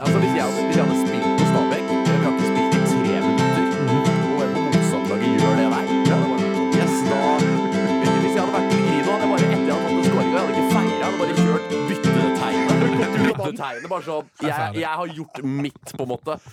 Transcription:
X:1
M:4/4
L:1/8
Q:1/4=180
K:C
V:1 name="Steel-string acoustic guitar"
[C,E,G,CEA] [G,CEA] [G,CEA] [G,CEA] [C,E,G,CEA] [G,CEA] [G,CEA] [G,CEA] | [C,E,G,CEA] [G,CEA] [G,CEA] [G,CEA] [C,E,G,CEA] [G,CEA] [G,CEA] [G,CEA] | [C,E,G,CEA] [G,CEA] [G,CEA] [G,CEA] [C,E,G,CEA] [G,CEA] [G,CEA] [G,CEA] | [C,E,G,CEA] [G,CEA] [G,CEA] [G,CEA] [C,E,G,CEA] [G,CEA] [G,CEA] [G,CEA] |
[C,E,G,CEA] [G,CEA] [G,CEA] [G,CEA] [C,E,G,CEA] [G,CEA] [G,CEA] [G,CEA] | [C,E,G,CEA] [G,CEA] [G,CEA] [G,CEA] [C,E,G,CEA] [G,CEA] [G,CEA] [G,CEA] | [C,E,G,CEA] [G,CEA] [G,CEA] [G,CEA] [C,E,G,CEA] [G,CEA] [G,CEA] [G,CEA] | [C,E,G,CEA] [G,CEA] [G,CEA] [G,CEA] [C,E,G,CEA] [G,CEA] [G,CEA] [G,CEA] |
[F,A,DAc] [DAc] [A,DAc] [DAc] [F,A,DAc] [DAc] [A,DAc] [DAc] | [C,E,G,CEA] [G,CEA] [G,CEA] [G,CEA] [C,E,G,CEA] [G,CEA] [G,CEA] [G,CEA] |]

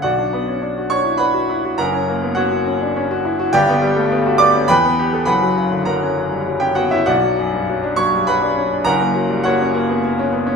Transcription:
X:1
M:3/4
L:1/16
Q:1/4=102
K:Bm
V:1 name="Grand piano"
[Fdf]6 [cc']2 [Bfb]4 | [^Af^a]4 [Fcf]6 z2 | [Gdg]6 [dd']2 [Bgb]4 | [Bfb]4 [^Af^a]4- [Afa] [Gg] [Ff] [Ee] |
[Fdf]6 [cc']2 [Bfb]4 | [^Af^a]4 [Fcf]6 z2 |]
V:2 name="Grand piano"
B,,, D B, C D F D E D F E F | [F,,,F,,] C ^A, B, C F C D C F E F | [G,,,G,,] B, G, A, B, F B, C E,, B, G A | [F,,,F,,] F, C, D, F, C F, G, F, C B, C |
B,,, F, F,, G,, F, D F, G, F, D C D | [F,,,F,,] ^A, F, G, A, C A, B, A, C B, C |]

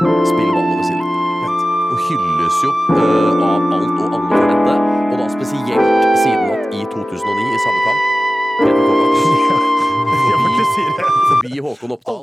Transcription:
X:1
M:6/8
L:1/8
Q:3/8=42
K:Am
V:1 name="Flute"
c' a c' d'3- | d'4 z2 | g2 z b3 | c'3 c'2 d' |]
V:2 name="Grand piano"
[F,CDEA]6 | [F,B,^CD^GA]3 [^G,B,DE=G^G]3 | [A,CEGB]6 | [_B,DEGc]6 |]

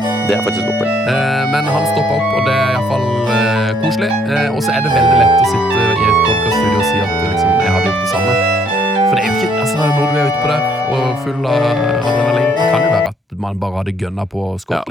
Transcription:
X:1
M:3/4
L:1/8
Q:1/4=111
K:A
V:1 name="Violin"
f3 e d f | g2 c'2 b2 | a b a g f g | [K:D] g2 b a c' a |
b a f g f d | e2 a g f e | d4- d z | A2 B A3 |]
V:2 name="Flute"
d B d2 f2 | e4 d2 | c4 A z | [K:D] B A G2 A2 |
B2 A4 | B c B2 A2 | f4- f z | d c d2 e2 |]
V:3 name="Harpsichord"
[DFB]6 | [DEB]6 | [CEA]6 | [K:D] [CEA]6 |
[DFA]6 | [B,GB]4 [CGA]2 | [DFA]6 | z2 [DFA]2 [DFA]2 |]
V:4 name="Harpsichord" clef=bass
A,,6 | G,,6 | A,,6 | [K:D] E,,2 F,,2 E,,2 |
D,,2 E,,2 F,,2 | G,,2 G,2 A,,2 | D,2 B,,2 C,2 | D,2 C,2 E,2 |]
V:5 name="Cello" clef=bass
A,,6 | G,,6 | A,,6 | [K:D] E,,2 F,,2 E,,2 |
D,,2 E,,2 F,,2 | G,,2 G,2 A,,2 | D,2 B,,2 C,2 | D,2 C,2 E,2 |]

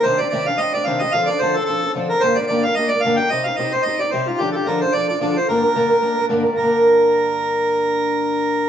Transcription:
X:1
M:4/4
L:1/16
Q:"Swing" 1/4=221
K:Gm
V:1 name="Accordion"
c2 d2 d2 f2 e2 d2 f2 e2 | f2 d2 c2 A2 A4 z2 B2 | c2 d2 d2 f2 e2 d2 f2 g2 | e2 f2 e2 c2 e2 d2 c2 F2 |
G3/2 A/2 G2 B2 c2 d2 d2 d2 c2 | B12 z4 | B16- | B16 |]
V:2 name="Twelve-string acoustic guitar"
[C,E,G,CDG]2 [G,CDG]2 [C,E,G,CDG]2 [G,CDG]2 [G,CDG]2 [G,CDG]2 [C,E,G,CDG]2 [G,CDG]2 | [D,F,CDA]2 [CDA]2 [D,F,CDA]2 [CDA]2 [F,CDA]2 [CDA]2 [D,F,CDA]2 [CDA]2 | [G,,D,G,B,DG]2 [G,B,DG]2 [G,,D,G,B,DG]2 [G,B,DG]2 [G,B,DG]2 [G,B,DG]2 [G,,D,G,B,DG]2 [G,B,DG]2 | [C,G,CEG]2 [CEG]2 [C,G,CEG]2 [CEG]2 [G,CEG]2 [CEG]2 [C,G,CEG]2 [CEG]2 |
[D,F,DFA]2 [DFA]2 [D,F,DFA]2 [DFA]2 [F,DFA]2 [DFA]2 [D,F,DFA]2 [DFA]2 | [G,,D,G,B,DB]2 [G,B,DB]2 [G,,D,G,B,DB]2 [G,B,DB]2 [G,B,DB]2 [G,B,DB]2 [G,,D,G,B,DB]2 [G,B,DB]2 | [G,,D,G,B,DB]16- | [G,,D,G,B,DB]16 |]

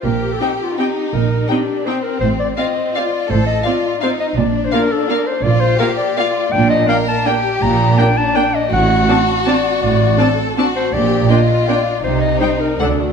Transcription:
X:1
M:3/4
L:1/16
Q:1/4=164
K:Bb
V:1 name="Violin section"
z4 g4 g4 | z4 g4 g4 | z4 f4 f4 | z4 f4 f4 |
z4 f4 f4 | z4 f4 f4 | [K:Gm] z4 g4 g4 | z4 g4 g4 |
z4 a4 a4 | z4 a4 a4 | z4 g4 g4 | z4 g4 ^f4 |]
V:2 name="Clarinet"
B3 A G2 F2 G4 | B4 G4 c2 B2 | c2 d2 e4 d4 | c2 e2 d4 c2 e2 |
d3 c B2 A2 B2 c2 | d2 c2 B2 d2 d4 | [K:Gm] g2 e2 f2 a2 g4 | b4 g2 a2 g2 e2 |
^f4- f z3 d4 | d6 z4 c2 | d4 e4 d4 | c2 e2 c2 B2 A2 ^F2 |]
V:3 name="Violin section"
G8 E4- | E4 D4 C4- | C4 C4 F4 | A4 F4 E4 |
D12 | F4 G4 F4 | [K:Gm] D4 B4 G4- | G4 D8 |
^F12- | ^F4 A4 F4 | G4 F8 | E8 D4 |]
V:4 name="Viola section"
z4 [CE]4 [CE]4 | z4 [CE]4 [CE]4 | z4 [CF]4 [CF]4 | z4 [CF]4 [CF]4 |
z4 [B,F]4 [B,F]4 | z4 [B,F]4 [B,F]4 | [K:Gm] z4 [B,D]4 [B,D]4 | z4 [B,D]4 [B,D]4 |
z4 [CD]4 [CD]4 | z4 [CD]4 [CD]4 | z4 [B,D]4 [B,D]4 | z4 [G,E]4 [D,D]4 |]
V:5 name="Cello section" clef=bass
B,,4 z8 | B,,4 z8 | A,,4 z8 | A,,4 z8 |
B,,4 z8 | B,,4 z8 | [K:Gm] B,,4 z8 | B,,4 z8 |
A,,4 z8 | A,,4 z8 | B,,4 z8 | C,4 z4 D,,4 |]
V:6 name="Double bass section" clef=bass
B,,,4 z8 | B,,,4 z8 | A,,,4 z8 | A,,,4 z8 |
B,,,4 z8 | B,,,4 z8 | [K:Gm] B,,,4 z8 | B,,,4 z8 |
A,,,4 z8 | A,,,4 z8 | B,,,4 z8 | C,,4 z4 D,,4 |]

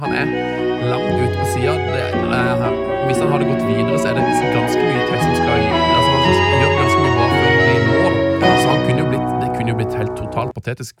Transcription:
X:1
M:4/4
L:1/16
Q:1/4=115
K:B
V:1 name="Violin"
g2 f2 d4 g4 f2 e d | c4 c12 | g2 f2 d4 g2 f g b4 | a4 c'2 a g f2 e2 c4 |
d2 z12 z2 |]
V:2 name="Grand piano"
B,,,2 B2 F2 B2 F,,2 B2 F2 B2 | A,,,2 c2 =G2 c2 A,,2 c2 G2 c2 | B,,,2 B2 F2 B2 E,,2 c2 E2 c2 | F,,2 c2 E2 c2 C,2 c2 E2 c2 |
[B,,,B,,DFBf]2 z12 z2 |]
V:3 name="Cello"
D4 F2 G8- G2 | =G2 F2 E2 G2 F2 E6 | D4 G2 F2 G4 E2 G2- | G4 F4 A4 A2 z2 |
F,2 z12 z2 |]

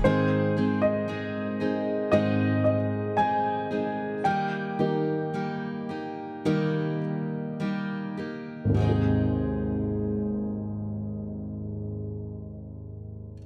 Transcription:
X:1
M:4/4
L:1/16
Q:1/4=53
K:Ab
V:1 name="Steel-string acoustic guitar"
[A,,E,A,CEA]2 [A,CEA]2 [A,CEA]2 [A,CEA]2 [A,,E,A,CEA]4 [A,CEA]2 [A,CEA]2 | [E,G,B,EG]2 [B,EG]2 [G,B,EG]2 [B,EG]2 [E,G,B,EG]4 [G,B,EG]2 [B,EG]2 | [A,,E,A,CEA]16 |]
V:2 name="Upright piano"
c3 e4- e e2 e2 a4 | g12 z4 | z16 |]
V:3 name="Upright piano" clef=bass
[A,,E,C]8 [A,,E,C]2 z6 | z2 [E,G,B,]6 [E,G,B,]2 z6 | [A,,,E,,C,A,EA]16 |]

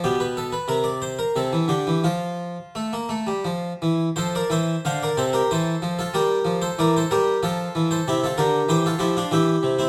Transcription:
X:1
M:3/4
L:1/16
Q:1/4=92
K:F
V:1 name="Harpsichord"
G =B A B _B d c B A2 G2 | F8 z4 | [Ac] [Bd] [ce]2 [cf] [Bd] [Ac] [GB] [Ac]3 [FA] | [GB]3 [Ac] [Bd] [Ac] [GB]2 [FA]3 [Ac] |
[EG] [FA] [GB]2 [Gc] [FA] [EG] [DF] [EG]3 [CE] |]
V:2 name="Harpsichord" clef=bass
=B,,4 C,4 C, E, D, E, | F,4 A, B, A, G, F,2 E,2 | F,2 E,2 D,2 C,2 E,2 F,2 | G,2 F,2 E,2 G,2 F,2 E,2 |
C,2 D,2 E,2 F,2 E,2 C,2 |]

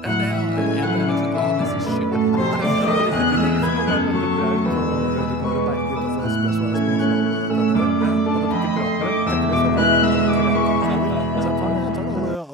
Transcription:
X:1
M:6/8
L:1/8
Q:3/8=78
K:A
V:1 name="Violin"
f' e' g' f' d' e' | d' b a =c' d' _e' | f' e' g' f' c'2 | e'3 c' d' e' |
f' e' g' f'2 e' | d' b a b =c' d' | e' d' f' e' d' c' | b4- b z |]
V:2 name="Violin"
f e g f d e | d B A =c d _e | G3 A3 | B3 B2 z |
c6 | d3 _e3 | e6- | e4- e z |]
V:3 name="Grand piano"
A,, E, [CEA] [CEA] C [CEA] | F,, A, [FA] =F,, A, [_EA] | E,, G, [B,B] F,, F, [A,F] | E,, B,, [G,B,B] [G,B,B] G, [G,B,B] |
A,, E, [A,CA] [A,CA] A, [A,CA] | F,, A, [DA] =F,, A, [_EA] | E,, B,, [G,EB] [G,EB] G, [G,EB] | E,, B,, [G,EB] [G,EB] G, [G,EB] |]
V:4 name="Cello" clef=bass
F, E, G, F, D, E, | D, B,, A,, =C, D, _E, | E,3 F,3 | G,3 G,2 z |
A,6- | A,6 | G,6- | G,3 F, E, G, |]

